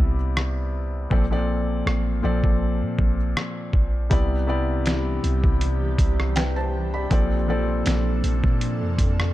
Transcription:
0.00 1.07 C2 loud
0.00 1.12 C3 medium
0.00 1.13 G3 medium
0.00 1.13 B3 medium
0.00 1.12 E4 medium
0.00 1.12 D5 medium
0.37 cross-stick loud
1.10 1.83 A#1 loud
1.10 1.23 A#2 medium
1.10 1.23 F3 medium
1.10 1.23 C4 medium
1.10 1.24 A4 medium
1.10 1.24 D5 medium
1.10 kick loud
1.30 1.86 A#2 medium
1.30 1.87 F3 medium
1.30 1.87 C4 medium
1.30 1.87 A4 medium
1.30 1.88 D5 medium
1.86 2.22 A1 loud
1.86 cross-stick loud
2.22 2.43 A#1 loud
2.22 3.16 A#2 medium
2.22 3.16 F3 medium
2.22 3.16 C4 medium
2.22 3.16 A4 medium
2.22 3.17 D5 medium
2.44 2.83 A#1 loud
2.44 kick medium
2.82 2.98 A#2 loud
2.99 3.35 A#1 loud
2.99 kick medium
3.37 cross-stick loud
3.73 4.10 A#1 loud
3.73 kick medium
4.10 5.20 C2 loud
4.10 4.34 C3 medium
4.10 9.33 C3 medium
4.10 7.08 E3 medium
4.10 4.35 G3 medium
4.10 7.08 G3 medium
4.10 4.35 B3 medium
4.10 9.33 D4 medium
4.10 4.35 E4 medium
4.10 7.08 G4 medium
4.10 4.36 D5 medium
4.10 kick loud
4.10 closed hi-hat medium
4.47 5.40 C3 medium
4.47 5.41 G3 medium
4.47 5.41 B3 medium
4.47 5.41 E4 medium
4.47 5.42 D5 medium
4.86 snare loud
4.86 closed hi-hat medium
5.24 5.43 C2 loud
5.24 closed hi-hat medium
5.44 5.96 C2 loud
5.44 kick medium
5.61 closed hi-hat medium
5.99 7.07 C2 loud
5.99 kick loud
5.99 closed hi-hat medium
6.20 cross-stick medium
6.36 6.56 B4 medium
6.36 6.55 G5 medium
6.36 snare loud
6.36 closed hi-hat medium
6.56 6.92 C5 medium
6.56 6.92 A5 medium
6.94 7.11 D5 medium
6.94 7.29 B5 medium
7.10 7.83 A#1 loud
7.10 7.35 A#2 medium
7.10 7.35 F3 medium
7.10 9.33 F3 medium
7.10 9.33 A#3 medium
7.10 7.35 C4 medium
7.10 9.33 A4 medium
7.10 7.35 A4 medium
7.10 7.36 D5 medium
7.10 kick loud
7.10 closed hi-hat medium
7.48 8.41 A#2 medium
7.48 8.41 F3 medium
7.48 8.41 C4 medium
7.48 8.42 A4 medium
7.48 8.42 D5 medium
7.86 8.22 A#1 loud
7.86 snare loud
7.86 closed hi-hat medium
8.24 8.43 A#1 loud
8.24 closed hi-hat medium
8.44 8.83 A#2 loud
8.44 kick loud
8.61 closed hi-hat medium
8.82 8.98 F2 loud
8.98 9.33 F2 loud
8.98 kick loud
8.98 closed hi-hat medium
9.20 cross-stick loud

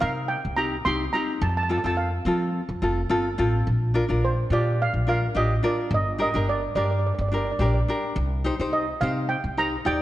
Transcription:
0.00 0.34 C3 loud
0.00 0.35 C4 medium
0.00 0.35 D#4 medium
0.00 0.36 A#4 medium
0.00 0.27 F5 medium
0.28 0.55 G5 medium
0.45 0.76 C2 medium
0.56 0.75 C4 medium
0.56 0.75 D#4 soft
0.56 0.75 G4 medium
0.56 0.86 A#5 medium
0.85 1.07 C2 medium
0.85 1.03 C4 medium
0.85 1.04 D#4 medium
0.85 1.04 G4 medium
0.85 0.98 C6 medium
1.13 1.42 C4 medium
1.13 1.42 D#4 medium
1.13 1.43 G4 medium
1.13 1.42 A#5 medium
1.41 1.74 F2 loud
1.41 1.48 A5 medium
1.50 1.56 A5 medium
1.57 1.62 A5 medium
1.63 1.70 A5 medium
1.69 1.79 C4 medium
1.69 1.79 F4 medium
1.69 1.79 A4 medium
1.69 1.77 A5 medium
1.78 1.85 A5 medium
1.84 2.16 F2 medium
1.84 2.10 C4 medium
1.84 2.10 F4 medium
1.84 2.11 A4 medium
1.84 1.94 A5 medium
1.97 3.34 F5 medium
2.25 2.58 F3 medium
2.25 2.60 C4 medium
2.25 2.61 F4 medium
2.25 2.61 A4 medium
2.69 2.79 F2 medium
2.82 3.08 F1 medium
2.82 3.00 C4 medium
2.82 3.00 F4 medium
2.82 3.00 A4 medium
3.09 3.36 G1 medium
3.09 3.28 C4 medium
3.09 3.28 F4 medium
3.09 3.28 A4 medium
3.38 3.64 A1 medium
3.38 3.66 C4 medium
3.38 3.67 F4 medium
3.38 3.67 A4 medium
3.67 4.00 A#1 medium
3.94 4.03 D4 medium
3.94 4.04 F4 medium
3.94 4.04 A#4 medium
4.08 4.41 A#1 medium
4.08 4.34 D4 medium
4.08 4.35 F4 medium
4.08 4.35 A#4 medium
4.25 4.37 C5 medium
4.50 4.83 A#2 medium
4.50 4.85 D4 medium
4.50 4.86 F4 medium
4.50 4.86 G4 medium
4.50 4.81 D5 medium
4.82 4.94 F5 medium
4.93 5.25 A#1 medium
5.07 5.25 D4 medium
5.07 5.25 F4 soft
5.07 5.25 A#4 medium
5.07 5.37 F5 medium
5.35 5.57 A1 medium
5.35 5.53 D4 medium
5.35 5.53 F4 medium
5.35 5.53 G4 medium
5.35 5.65 D#5 medium
5.63 5.91 D4 medium
5.63 5.92 F4 medium
5.63 5.92 A#4 medium
5.63 5.94 D5 medium
5.91 6.24 G1 loud
5.91 6.21 D#5 medium
6.18 6.28 D4 medium
6.18 6.28 G4 medium
6.18 6.29 A#4 medium
6.18 6.47 D#5 medium
6.34 6.66 G1 medium
6.34 6.59 D4 medium
6.34 6.60 G4 medium
6.34 6.60 A#4 medium
6.49 6.75 D5 medium
6.75 7.08 G2 medium
6.75 7.10 D4 medium
6.75 7.10 G4 medium
6.75 7.11 A#4 medium
6.75 6.83 D5 medium
6.85 6.90 D5 medium
6.91 6.98 D5 soft
6.99 7.05 D5 soft
7.07 7.13 D5 medium
7.15 7.50 G1 medium
7.15 7.20 D5 soft
7.21 7.27 D5 medium
7.29 7.50 D4 medium
7.29 7.50 G4 medium
7.29 7.36 D5 soft
7.34 7.51 A#4 medium
7.34 7.44 D5 medium
7.45 7.50 D5 soft
7.52 7.58 D5 soft
7.59 7.81 A#1 medium
7.59 7.78 D4 medium
7.59 7.78 G4 medium
7.59 7.78 A#4 medium
7.59 7.65 D5 soft
7.66 7.73 D5 medium
7.74 7.81 D5 medium
7.88 8.17 D4 medium
7.88 8.17 G4 medium
7.88 8.17 A#4 medium
8.16 8.49 C2 loud
8.44 8.54 D#4 medium
8.44 8.54 G4 medium
8.44 8.54 C5 medium
8.59 8.91 C2 medium
8.59 8.85 D#4 medium
8.59 8.85 G4 medium
8.59 8.85 C5 medium
8.73 9.02 D#5 medium
9.01 9.34 C3 loud
9.01 9.35 D#4 medium
9.01 9.36 G4 medium
9.01 9.36 C5 medium
9.01 9.30 F5 medium
9.29 9.55 G5 medium
9.44 9.75 C2 medium
9.57 9.75 D#4 medium
9.57 9.75 G4 medium
9.57 9.75 C5 medium
9.57 9.87 A#5 medium
9.85 10.01 D#2 medium
9.85 10.01 D#4 medium
9.85 10.01 G4 medium
9.85 10.01 D5 medium
9.85 10.01 G5 medium

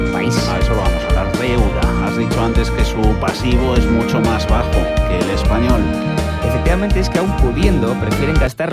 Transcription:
0.00 0.12 F3 medium
0.00 1.78 F3 medium
0.00 1.78 A#3 medium
0.00 1.78 D4 medium
0.00 0.39 A#4 loud
0.00 1.79 A#4 medium
0.00 8.47 A#4 medium
0.00 3.72 D5 medium
0.00 3.72 F5 medium
0.00 3.72 D6 medium
0.13 0.84 F3 medium
0.13 closed hi-hat medium
0.25 0.39 A#2 loud
0.37 0.55 A#1 loud
0.37 1.09 A#3 medium
0.37 0.85 D5 loud
0.37 snare loud
0.37 closed hi-hat medium
0.37 tambourine medium
0.37 tambourine loud
0.61 0.89 A#1 medium
0.61 1.33 D4 medium
0.61 kick loud
0.61 closed hi-hat medium
0.73 closed hi-hat medium
0.85 1.81 F3 medium
0.85 1.36 D5 loud
0.85 kick medium
0.85 closed hi-hat medium
1.09 1.28 F1 loud
1.09 1.58 A#3 medium
1.09 kick medium
1.09 closed hi-hat medium
1.34 2.54 D4 medium
1.34 1.61 A#4 medium
1.34 snare loud
1.34 closed hi-hat medium
1.34 tambourine medium
1.46 1.55 G1 medium
1.58 1.67 C2 loud
1.58 2.31 A#3 medium
1.58 1.85 C5 loud
1.58 kick medium
1.58 closed hi-hat medium
1.70 1.79 B1 medium
1.81 2.00 A#1 loud
1.81 3.72 F3 medium
1.81 2.05 F3 medium
1.81 3.72 A#3 medium
1.81 3.72 D4 medium
1.81 2.31 A#4 loud
1.81 3.73 A#4 medium
1.81 kick loud
1.81 closed hi-hat medium
2.07 2.78 F3 medium
2.07 closed hi-hat medium
2.19 2.28 A#2 loud
2.30 2.49 A#1 medium
2.30 3.04 A#3 medium
2.30 3.24 A#4 medium
2.30 snare loud
2.30 closed hi-hat medium
2.30 tambourine medium
2.55 2.82 A#1 medium
2.55 3.27 D4 medium
2.55 kick loud
2.55 closed hi-hat medium
2.67 closed hi-hat medium
2.79 3.81 F3 medium
2.79 kick medium
2.79 closed hi-hat medium
3.03 3.22 F1 loud
3.03 3.51 A#3 medium
3.03 kick medium
3.03 closed hi-hat medium
3.27 3.81 D4 medium
3.27 snare loud
3.27 closed hi-hat medium
3.27 tambourine medium
3.39 3.48 G1 medium
3.39 closed hi-hat medium
3.51 3.61 F2 medium
3.51 3.76 A#3 medium
3.51 3.79 C5 medium
3.51 kick medium
3.51 open hi-hat medium
3.63 3.73 E2 medium
3.75 3.94 D#2 loud
3.75 5.65 G3 medium
3.75 5.66 A#3 medium
3.75 3.99 A#3 medium
3.75 5.66 D#4 medium
3.75 4.25 A#4 loud
3.75 5.66 A#4 medium
3.75 7.59 D#5 medium
3.75 8.47 G5 medium
3.75 7.59 D#6 medium
3.75 kick loud
3.75 closed hi-hat medium
4.00 4.72 A#3 medium
4.00 closed hi-hat medium
4.12 4.21 D#3 loud
4.24 4.42 D#2 loud
4.24 4.96 D#4 medium
4.24 4.70 D#5 loud
4.24 snare loud
4.24 closed hi-hat medium
4.24 tambourine medium
4.24 tambourine loud
4.48 4.76 D#2 medium
4.48 5.21 G4 medium
4.48 kick medium
4.48 closed hi-hat medium
4.73 5.69 A#3 medium
4.73 5.23 D#5 loud
4.73 kick medium
4.73 closed hi-hat medium
4.97 5.15 A#1 medium
4.97 5.45 D#4 medium
4.97 kick loud
4.97 closed hi-hat medium
5.21 6.42 G4 medium
5.21 5.47 C5 loud
5.21 snare loud
5.21 closed hi-hat medium
5.21 tambourine medium
5.33 5.42 C2 medium
5.45 5.54 F2 loud
5.45 6.17 D#4 medium
5.45 5.72 D5 loud
5.45 kick medium
5.45 closed hi-hat medium
5.57 5.66 E2 medium
5.68 5.88 D#2 loud
5.68 7.59 G3 medium
5.68 7.59 A#3 medium
5.68 5.94 A#3 medium
5.68 7.59 D#4 medium
5.68 7.60 A#4 medium
5.68 6.18 D#5 loud
5.68 kick loud
5.68 closed hi-hat medium
5.93 6.66 A#3 medium
5.93 closed hi-hat medium
6.05 6.15 D#3 loud
6.17 6.36 D#2 medium
6.17 6.89 D#4 medium
6.17 7.11 D#5 medium
6.17 snare loud
6.17 closed hi-hat medium
6.17 tambourine medium
6.17 tambourine loud
6.42 6.69 D#2 loud
6.42 7.14 G4 medium
6.42 closed hi-hat medium
6.66 7.68 A#3 medium
6.66 kick medium
6.66 closed hi-hat medium
6.90 7.09 A#1 loud
6.90 7.38 D#4 medium
6.90 kick medium
6.90 closed hi-hat medium
7.14 8.35 G4 medium
7.14 snare loud
7.14 closed hi-hat medium
7.14 tambourine medium
7.26 7.36 C2 medium
7.26 closed hi-hat medium
7.38 7.48 A1 medium
7.38 7.68 D#4 medium
7.38 kick medium
7.38 closed hi-hat medium
7.51 7.60 G#1 medium
7.61 7.81 G1 loud
7.61 8.47 F3 medium
7.61 8.47 G3 medium
7.61 8.47 D4 medium
7.61 8.47 F4 medium
7.61 8.47 A#4 medium
7.61 8.47 F5 medium
7.61 8.47 D6 medium
7.61 kick loud
7.61 closed hi-hat medium
7.87 8.47 A#3 medium
7.87 closed hi-hat medium
8.00 8.09 G2 medium
8.11 8.30 G1 loud
8.11 8.47 D4 medium
8.11 8.47 A#4 loud
8.11 snare loud
8.11 closed hi-hat medium
8.11 tambourine medium
8.35 8.47 G1 medium
8.35 8.47 G4 medium
8.35 kick loud
8.35 closed hi-hat medium

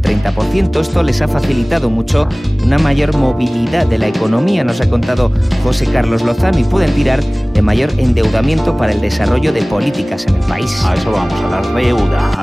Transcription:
0.00 0.55 G1 medium
0.06 snare loud
0.06 closed hi-hat medium
0.26 snare soft
0.40 0.71 A#3 medium
0.40 0.71 D4 medium
0.40 0.71 F4 medium
0.40 0.72 A4 medium
0.40 snare soft
0.40 closed hi-hat medium
0.59 1.05 D2 medium
0.74 0.89 A#3 medium
0.74 0.89 D4 medium
0.74 0.89 F4 medium
0.74 0.90 A4 medium
0.74 closed hi-hat medium
0.93 1.23 A#3 medium
0.93 1.24 D4 medium
0.93 1.24 F4 medium
0.93 1.24 A4 medium
0.93 kick medium
1.08 2.07 G1 medium
1.08 closed hi-hat medium
1.28 3.09 A#3 medium
1.28 3.10 D4 medium
1.28 3.10 F4 medium
1.28 3.11 A4 medium
1.42 snare loud
1.42 open hi-hat medium
1.77 closed hi-hat medium
2.10 2.27 G1 medium
2.10 kick loud
2.10 closed hi-hat medium
2.31 snare soft
2.44 3.28 G1 medium
2.44 closed hi-hat medium
2.63 kick medium
2.78 snare loud
2.78 closed hi-hat medium
2.99 snare soft
3.12 3.78 A#3 loud
3.12 3.78 D4 medium
3.12 3.78 F4 medium
3.12 3.78 A4 medium
3.12 closed hi-hat medium
3.31 3.77 D2 medium
3.46 closed hi-hat medium
3.67 snare soft
3.80 3.97 G2 medium
3.80 3.95 A#3 medium
3.80 3.95 D4 medium
3.80 3.96 F4 medium
3.80 3.96 A4 medium
3.80 kick medium
3.80 closed hi-hat medium
4.00 4.29 A#3 medium
4.00 4.30 D4 medium
4.00 4.30 F4 medium
4.00 4.30 G4 medium
4.00 snare soft
4.14 snare loud
4.14 closed hi-hat medium
4.33 5.81 A#3 medium
4.33 5.82 D4 medium
4.33 5.82 F4 medium
4.33 5.83 C5 medium
4.48 closed hi-hat medium
4.68 snare medium
4.82 4.99 G1 medium
4.82 kick loud
4.82 closed hi-hat medium
5.03 snare medium
5.17 6.00 G1 medium
5.17 closed hi-hat medium
5.36 kick medium
5.51 snare loud
5.51 closed hi-hat medium
5.71 snare soft
5.85 6.16 A#3 medium
5.85 6.16 D4 medium
5.85 6.16 F4 medium
5.85 6.17 A4 medium
5.85 snare soft
5.85 closed hi-hat medium
6.04 6.50 D2 medium
6.19 6.34 A#3 medium
6.19 6.34 D4 medium
6.19 6.35 F4 medium
6.19 6.35 A4 medium
6.19 closed hi-hat medium
6.38 6.68 A#3 medium
6.38 6.69 D4 medium
6.38 6.69 F4 medium
6.38 6.69 A4 medium
6.38 kick medium
6.53 7.52 G1 medium
6.53 closed hi-hat medium
6.72 8.54 A#3 medium
6.72 8.55 D4 medium
6.72 8.55 F4 medium
6.72 8.56 A4 medium
6.87 snare loud
6.87 open hi-hat medium
7.22 closed hi-hat medium
7.55 7.72 G1 medium
7.55 kick loud
7.55 closed hi-hat medium
7.76 snare soft
7.89 8.73 G1 loud
7.89 closed hi-hat medium
8.08 kick medium
8.23 snare loud
8.23 closed hi-hat medium
8.44 snare soft
8.58 9.22 A#3 medium
8.58 9.23 D4 medium
8.58 9.23 F4 medium
8.58 9.23 A4 loud
8.58 closed hi-hat medium
8.77 9.23 D2 medium
8.92 closed hi-hat medium
9.12 snare soft
9.26 9.43 G2 medium
9.26 9.40 A#3 medium
9.26 9.41 D4 medium
9.26 9.41 F4 medium
9.26 9.41 A4 medium
9.26 kick loud
9.26 closed hi-hat medium
9.45 9.74 A#3 medium
9.45 9.75 D4 medium
9.45 9.75 F4 medium
9.45 9.75 G4 medium
9.45 snare soft
9.60 snare medium
9.60 closed hi-hat medium
9.78 11.26 A#3 medium
9.78 11.27 D4 medium
9.78 11.28 F4 medium
9.78 11.28 C5 medium
9.78 snare soft
9.94 snare soft
9.94 closed hi-hat medium
10.28 10.45 G1 medium
10.28 12.35 G4 medium
10.28 12.35 F5 medium
10.28 12.35 D6 medium
10.28 kick loud
10.28 closed hi-hat medium
10.48 snare medium
10.62 11.46 G1 medium
10.62 closed hi-hat medium
10.81 kick medium
10.96 snare loud
10.96 closed hi-hat medium
11.16 snare soft
11.30 11.61 A#3 medium
11.30 11.61 D4 medium
11.30 11.62 F4 medium
11.30 11.62 A4 medium
11.30 snare soft
11.30 closed hi-hat medium
11.50 11.96 D2 medium
11.64 11.79 A#3 medium
11.64 11.80 D4 medium
11.64 11.80 F4 medium
11.64 11.80 A4 medium
11.64 closed hi-hat medium
11.83 12.13 A#3 medium
11.83 12.14 D4 medium
11.83 12.14 F4 medium
11.83 12.15 A4 medium
11.83 kick medium
11.98 12.35 G1 medium
11.98 closed hi-hat medium
12.17 12.35 A#3 medium
12.17 12.35 D4 medium
12.17 12.35 F4 medium
12.17 12.35 A4 medium

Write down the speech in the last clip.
30%. Esto les ha facilitado mucho una mayor movilidad de la economía, nos ha contado José Carlos Lozano, y pueden tirar de mayor endeudamiento para el desarrollo de políticas en el país. A eso vamos, a la deuda.